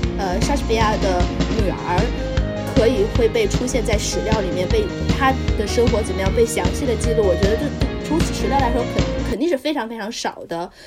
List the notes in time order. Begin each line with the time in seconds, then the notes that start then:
Already playing: A#3 C#4 F4
0.03 A#1 F3 A#3 C#4 F4 A#4, kick, closed hi-hat
0.22 C#4, open hi-hat
0.32 A#1 A#3 C#4 F4 A#4
0.42 A#1 F4, kick, snare, closed hi-hat
0.61 A#1 C#4, open hi-hat
0.70 A#3 C#4 F4 A#4
0.81 A#1 F4, kick, snare
0.92 snare
1.00 A#1 A#3 C#4 F4 A#4, snare
1.20 A#1 F4, kick, snare
1.29 A#3 C#4 F4 A#4
1.38 A#1 A#3, snare
1.50 snare
1.59 G#1 D#3 G#4, kick, closed hi-hat
1.78 C4, open hi-hat
1.88 G#1
1.98 G#1 G#3 A#4, kick, snare, closed hi-hat
2.17 G#1 C4 C5, open hi-hat
2.37 G#1 G#3 D#5, kick, closed hi-hat
2.56 G#1 G#4 C#5, open hi-hat
2.76 G#1 G#3 C5, kick, snare, closed hi-hat
2.95 G#1 C4 A#4, open hi-hat
3.14 G#1 D#3 G#4, kick, closed hi-hat
3.34 C4, open hi-hat
3.45 G#1
3.53 G#1 G#3, kick, snare, closed hi-hat
3.73 G#1 C4, open hi-hat
3.93 G#1 G#3, kick, closed hi-hat
4.12 G#1 G#4 C5, open hi-hat
4.32 G#1 G#3 C5, kick, snare
4.51 G#1 C4 G#4, open hi-hat
4.70 D#2 D#3 A#4, kick, closed hi-hat
4.89 D#4 A#4, open hi-hat
5.01 D#2
5.09 D#2 A#3, kick, snare, closed hi-hat
5.29 D#2 D#4 G#4, open hi-hat
5.48 D#2 A#3, kick, closed hi-hat
5.68 D#2 F#4, open hi-hat
5.87 D#2 A#3 F#4, kick, snare, closed hi-hat
6.07 D#2 C#4, open hi-hat
6.18 D#4
6.26 D#2 D#3 A#4, kick, closed hi-hat
6.45 D#4, open hi-hat
6.56 D#2
6.64 D#2 A#3, kick, snare, closed hi-hat
6.85 D#2 D#4 G#4, open hi-hat
7.04 D#2 A#3 D#5, kick, closed hi-hat
7.23 D#2 F#4, open hi-hat
7.42 D#2 A#3, kick, snare, closed hi-hat
7.62 D#2 D#4, open hi-hat
7.81 A#1 A#2 F3 A#3 C#4 F4 G#4 A#4, kick, closed hi-hat
8.01 C#4, open hi-hat
8.10 A#1 A#3 C#4 F4 A#4
8.20 A#1 A#3 A#4, kick, snare, closed hi-hat
8.39 A#1 A#3 C#4 F4 A#4 C5, open hi-hat
8.59 A#1 A#3 D#5, kick, closed hi-hat
8.78 A#1 F4 C#5, open hi-hat
8.98 A#1 A#3 C#4 F4 A#4 C5, kick, snare, closed hi-hat
9.17 A#1 A#3 C#4 F4 A#4, open hi-hat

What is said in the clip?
呃莎士比亚的女儿可以会被出现在史料里面，被他的生活怎么样被详细的记录。我觉得这这从史料来说，肯肯定是非常非常少的。